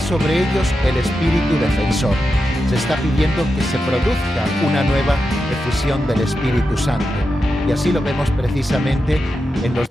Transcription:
0.00 fingered electric bass G1, overdriven electric guitar G2 D3
0.20 fingered electric bass C2, overdriven electric guitar C3 G3 C4, snare, ride
0.41 ride
0.62 fingered electric bass C#2, overdriven electric guitar C#3 G#3 C#4, kick, ride
0.84 fingered electric bass F2, overdriven electric guitar F3 C4 F4, kick, ride
1.05 snare, ride
1.26 fingered electric bass D2, overdriven electric guitar D3 A3 D4, kick, crash
1.68 fingered electric bass G2, overdriven electric guitar G3 D4 G4, kick, snare, ride
1.90 fingered electric bass G1, overdriven electric guitar G2 D3, snare, ride
2.11 fingered electric bass C2, overdriven electric guitar C3 G3 C4, kick, ride
2.33 fingered electric bass C2, overdriven electric guitar C3 G3 C4, kick, ride
2.44 tambourine
2.54 fingered electric bass C2, overdriven electric guitar C3 G3, ride, tambourine
2.65 tambourine
2.75 fingered electric bass A#1, overdriven electric guitar A#2 F3 A#3, snare, ride, tambourine
2.86 tambourine
2.96 fingered electric bass C2, overdriven electric guitar C3 G3, ride
3.17 fingered electric bass C2, overdriven electric guitar C3 G3 C4, kick, ride, tambourine
3.38 fingered electric bass C2, overdriven electric guitar C3 G3, snare, ride, tambourine
3.60 fingered electric bass F2, overdriven electric guitar F3 C4 F4, snare, ride, tambourine
3.81 ride, tambourine
3.93 tambourine
4.02 fingered electric bass F2, overdriven electric guitar F3 C4 F4, kick, ride, tambourine
4.14 tambourine
4.23 ride, tambourine
4.35 tambourine
4.45 fingered electric bass G2, overdriven electric guitar G3 D4 G4, snare, ride, tambourine
4.56 tambourine
4.66 ride
4.78 tambourine
4.88 fingered electric bass A#1, overdriven electric guitar A#2 F3 A#3, kick, ride
5.00 tambourine
5.09 fingered electric bass C2, overdriven electric guitar C3 G3 C4, kick, snare, ride, tambourine
5.30 fingered electric bass D#2, overdriven electric guitar D#3 A#3 D#4, snare, ride, tambourine
5.52 ride, tambourine
5.63 tambourine
5.72 fingered electric bass G1, overdriven electric guitar G2 D3 G3, tonewheel organ E4, kick, open hi-hat
5.83 tonewheel organ D4
5.94 fingered electric bass G1, overdriven electric guitar G2 D3
6.03 tonewheel organ E4
6.15 fingered electric bass G1, overdriven electric guitar G2 D3, tonewheel organ G4, snare, open hi-hat
6.26 tonewheel organ G4
6.36 fingered electric bass G1, overdriven electric guitar G2 D3 G3
6.46 tonewheel organ B4
6.57 fingered electric bass G1, overdriven electric guitar G2 D3, tonewheel organ G4, kick, open hi-hat
6.77 fingered electric bass G1, overdriven electric guitar G2 D3, tonewheel organ E4
6.99 fingered electric bass G1, overdriven electric guitar G2 D3 G3, snare, open hi-hat
7.21 fingered electric bass G1, overdriven electric guitar G2 D3, tonewheel organ D4, kick
7.42 fingered electric bass G1, overdriven electric guitar G2 D3 G3, tonewheel organ D4, kick, open hi-hat
7.64 fingered electric bass G1, overdriven electric guitar G2 D3
7.85 fingered electric bass G1, overdriven electric guitar G2 D3, snare, open hi-hat
8.06 fingered electric bass G1, overdriven electric guitar G2 D3 G3
8.27 fingered electric bass G1, overdriven electric guitar G2 D3, kick, open hi-hat
8.49 fingered electric bass G1, overdriven electric guitar G2 D3
8.70 fingered electric bass D2, overdriven electric guitar G2 D3 G3, snare, open hi-hat
8.91 fingered electric bass E1, overdriven electric guitar G2 D3, kick
9.12 fingered electric bass F1, overdriven electric guitar F2 C3 F3, kick, open hi-hat
9.25 snare
9.33 fingered electric bass F1, overdriven electric guitar F2 C3
9.54 fingered electric bass F1, overdriven electric guitar F2 C3, snare, open hi-hat
9.75 fingered electric bass F1, overdriven electric guitar F2 C3 F3

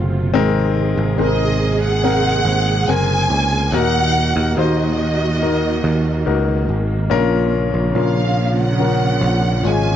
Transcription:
Already playing: picked electric bass F#1, string section C3 A3 F4, nylon-string guitar A3 C4 F4 A4, grand piano C4 F4 A4 C5
0.34 picked electric bass G#1, grand piano G#2 D#3 C4 G#4 A#4, nylon-string guitar G#3, string section A#3 G#4
0.97 picked electric bass G#1
1.18 picked electric bass G#1, grand piano C4 G#4 A#4, nylon-string guitar C4 D#4 A#4, violin section D#5
1.84 violin section F#5
2.03 grand piano C4 G#4 A#4, nylon-string guitar C4 D#4 A#4
2.45 picked electric bass G#1, nylon-string guitar C4
2.88 picked electric bass F#1, grand piano C4 G#4 A#4, violin section G#5
3.30 picked electric bass C#2
3.72 picked electric bass D#2, grand piano A#2 D#4 F#4 A#4, nylon-string guitar D#3, string section D#3 F#4, violin section F#5
4.36 picked electric bass D#2
4.57 picked electric bass D#2, nylon-string guitar D#4 F#4 A#4, grand piano D#4 F#4 C5, violin section D#5
5.41 grand piano D#4 F#4 A#4, nylon-string guitar D#4 F#4 A#4
5.84 picked electric bass D#2, nylon-string guitar F#4
6.26 picked electric bass C#2, grand piano D#4 F#4 A#4
6.69 picked electric bass G#1
7.10 picked electric bass A#1, nylon-string guitar A#2, string section C#3 F3, grand piano C#4 F4 A#4
7.74 picked electric bass A#1
7.94 picked electric bass A#1, grand piano C#4 F4 A#4, nylon-string guitar C#4 F4 A#4
7.98 violin section F5
8.62 violin section F#5
8.79 grand piano F3 C#4 A#4, nylon-string guitar C#4 A#4
9.21 picked electric bass A#1
9.63 picked electric bass G#1, grand piano G#3 C#4 F4
9.68 violin section G#5

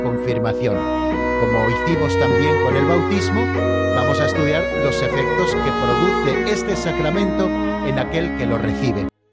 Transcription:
Already playing: grand piano B1 F#3 B3 D#4, cello B3
0.29 grand piano F#3 B3 D#4
0.72 grand piano B1, cello D#4
1.12 grand piano F#3 B3 D#4, cello B4
1.52 grand piano F#3 B3 D#4
1.91 grand piano F#2, cello A#4
2.30 grand piano F#3 C#4 F#4
2.71 grand piano F#3 C#4 F#4, cello G#4
3.12 grand piano F#2, cello F#4
3.54 grand piano E3 A#3 F#4, cello D#5
3.93 grand piano E3 A#3 F#4
4.32 grand piano B1, cello C#5
4.71 grand piano D#3 A#3 F#4
5.10 grand piano D#3 A#3 F#4, cello B4
5.50 grand piano A#1, cello G#4
5.91 grand piano F#3 A#3 F#4
6.31 grand piano F#3 A#3 F#4, cello F#4
6.71 grand piano B1, cello F4
7.11 grand piano G#3 D#4, cello D#4
7.56 grand piano G#3 D#4
7.98 grand piano C#2, cello C#4
8.41 grand piano G#3 F4
8.85 grand piano G#3 F4

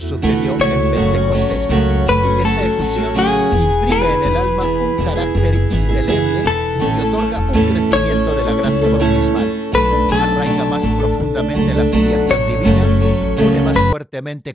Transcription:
Already playing: upright bass E2, steel-string acoustic guitar A3 E4 F#4, clean electric guitar E5
0.22 upright bass D2, steel-string acoustic guitar D3 E3 A3 E4 F#4
0.58 upright bass C#2, steel-string acoustic guitar E3 A3 E4 F#4, clean electric guitar C#5
0.77 steel-string acoustic guitar A3 E4 F#4
0.95 upright bass F#1, steel-string acoustic guitar F#2 C#3 F#3 A3 C#4 F#4
1.13 steel-string acoustic guitar F#3 A3 C#4 F#4
1.32 steel-string acoustic guitar F#3 A3 C#4 F#4
1.51 upright bass A1
1.69 upright bass C#2, steel-string acoustic guitar F#2 C#3 F#3 A3 C#4 F#4
2.06 upright bass F#1, steel-string acoustic guitar F#3 A3 C#4 F#4, clean electric guitar B4
2.23 steel-string acoustic guitar F#3 A3 C#4 F#4
2.42 steel-string acoustic guitar F#3 A3 C#4 F#4, clean electric guitar A4
2.60 steel-string acoustic guitar F#3 A3 C#4 F#4
2.79 upright bass A1, steel-string acoustic guitar F#3 A3 C#4 F#4
2.96 steel-string acoustic guitar F#3 A3 C#4 F#4
3.14 steel-string acoustic guitar F#2 C#3 F#3 A3 C#4 F#4
3.19 clean electric guitar G#4
3.51 upright bass E1, steel-string acoustic guitar E3 B3 E4 G#4
3.88 steel-string acoustic guitar E3 B3 E4 G#4, clean electric guitar B4
4.06 steel-string acoustic guitar B3 E4 G#4
4.23 upright bass E1, steel-string acoustic guitar E3 B3 E4 G#4
4.61 steel-string acoustic guitar E3 B3 E4 G#4
4.98 upright bass E1, steel-string acoustic guitar E3 B3 E4 G#4
5.15 steel-string acoustic guitar B3 E4 G#4
5.35 upright bass F#1, steel-string acoustic guitar E3 B3 E4 G#4
5.53 steel-string acoustic guitar B3 E4 G#4
5.71 upright bass G#1, steel-string acoustic guitar E3 B3 E4 G#4
5.89 steel-string acoustic guitar B3 E4 G#4
6.08 upright bass F#1, steel-string acoustic guitar E3 B3 E4 G#4
6.43 upright bass E1, steel-string acoustic guitar E3 B3 E4
6.47 clean electric guitar A4
6.80 upright bass A1, steel-string acoustic guitar A2 E3 A3 C#4 E4 A4
6.99 steel-string acoustic guitar A3 C#4 E4 A4
7.17 steel-string acoustic guitar A3 C#4 E4 A4
7.36 upright bass E1
7.53 upright bass E2, steel-string acoustic guitar A2 E3 A3 C#4 E4 A4
7.90 upright bass A1, steel-string acoustic guitar A3 C#4 E4 A4, clean electric guitar C#5
8.09 steel-string acoustic guitar A3 C#4 E4 A4
8.27 steel-string acoustic guitar A3 C#4 E4 A4
8.45 steel-string acoustic guitar A3 C#4 E4 A4
8.63 upright bass C#2, steel-string acoustic guitar A3 C#4 E4 A4
8.81 steel-string acoustic guitar A3 C#4 E4 A4
9.00 steel-string acoustic guitar A2 E3 A3 C#4 E4 A4
9.36 steel-string acoustic guitar A3 C#4 E4 A4
9.72 upright bass B1, steel-string acoustic guitar B2 F#3 A3 D4 A4, clean electric guitar B4
9.90 steel-string acoustic guitar A3 D4 A4
10.08 upright bass B1, steel-string acoustic guitar F#3 A3 D4 A4, clean electric guitar A4
10.45 steel-string acoustic guitar B2 F#3 A3 D4 A4
10.81 upright bass A1, steel-string acoustic guitar F#3 A3 D4 A4
10.99 steel-string acoustic guitar A3 D4 A4
11.20 upright bass B1
11.36 steel-string acoustic guitar A3 D4 A4
11.54 upright bass C#2, steel-string acoustic guitar F#3 A3 D4 A4
11.73 steel-string acoustic guitar A3 D4 A4
11.92 upright bass B1, steel-string acoustic guitar B2 F#3 A3 D4 A4
12.27 upright bass A1, steel-string acoustic guitar F#3 A3 D4 A4, clean electric guitar C#5
12.63 upright bass F#1, steel-string acoustic guitar F#2 C#3 F#3 A3 C#4 A4
12.81 steel-string acoustic guitar F#3 A3 C#4 A4
13.00 steel-string acoustic guitar F#3 A3 C#4 A4
13.20 upright bass A1
13.37 upright bass C#2, steel-string acoustic guitar F#2 C#3 F#3 A3 C#4 A4
13.73 upright bass F#1, steel-string acoustic guitar F#3 A3 C#4 A4, clean electric guitar B4

